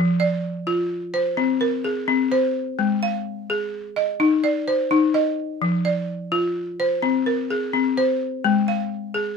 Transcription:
Already playing: F3
0.20 D5
0.67 F4
1.14 C5
1.37 C4
1.61 A#4
1.84 G#4
2.08 C4
2.32 C5
2.79 G#3
3.03 F5
3.50 G#4
3.96 D#5
4.20 D#4
4.44 D5
4.68 C5
4.91 D#4
5.14 D#5
5.62 F3
5.85 D5
6.32 F4
6.80 C5
7.02 C4
7.26 A#4
7.50 G#4
7.74 C4
7.97 C5
8.44 G#3
8.68 F5
9.14 G#4

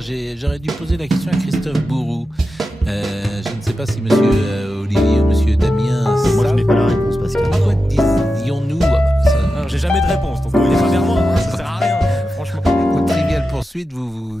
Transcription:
0.47 kick
0.68 snare
0.90 kick
1.11 hi-hat pedal, high tom
1.33 high tom
1.53 high tom
1.75 mid tom
2.39 kick, hi-hat pedal
2.60 snare
2.82 kick
3.03 snare
3.24 floor tom
3.46 snare
3.66 floor tom, hi-hat pedal
3.88 floor tom
4.10 C3 G3 A3 D4 G4, snare
4.31 G2, brush sweep, kick, snare, crash
4.95 D2 G3 A3 D4 E4, kick, snare, hi-hat pedal
5.59 C2 A4, brush sweep, kick, snare
6.06 G#4
6.24 A1 G4, kick, snare, hi-hat pedal
6.68 G3 A#3 D4 F4 G4
6.88 E1 G4, brush sweep, kick, snare
7.35 A#4
7.52 G1, kick, snare, hi-hat pedal
7.97 G3 B3 C#4 E4 E5, snare
8.16 A1 C#5, brush sweep, kick, snare
8.80 C#2 E5, kick, snare, hi-hat pedal
9.25 D5, kick, crash
9.43 D2, brush sweep
9.90 G5
10.08 C2 D5, kick, snare, hi-hat pedal
10.54 G3 C4 D4 F4
10.72 F2 F5, brush sweep, kick, snare
11.17 E5, kick
11.36 A2, kick, snare, hi-hat pedal
11.80 F5, snare
12.00 G2 C#5, brush sweep, kick, snare
12.65 F2 G3 A#3 C#4 F4 F5, kick, snare, hi-hat pedal
13.09 E5, snare, ride
13.29 C2, brush sweep

